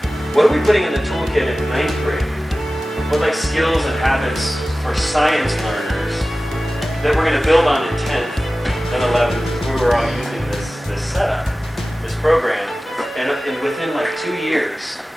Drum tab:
CC |----------------|----------------|----------------|----------------|
RD |x-x-x-x-x-x-x-x-|x-x-x-x-x-x-x-x-|x-x-x-x-x-x-x-x-|x-x-x-x---------|
HH |p---------------|----------------|----------------|----------------|
CP |----x-------x---|----x-------x---|----x-------x---|----x-----------|
SD |----o------oo---|----o-------o---|----o------oo---|----o---oooooooo|
BD |o-----o-o-----o-|o-----o-o-o-----|o-----o-o-----o-|o-----o-o-------|

CC |x---------------|----------------|
RD |----------------|----------------|
HH |--x-x-x-x-x-x-x-|----------------|
CP |----x-------x---|----------------|
SD |----o------oo---|----------------|
BD |o-------o-o-----|----------------|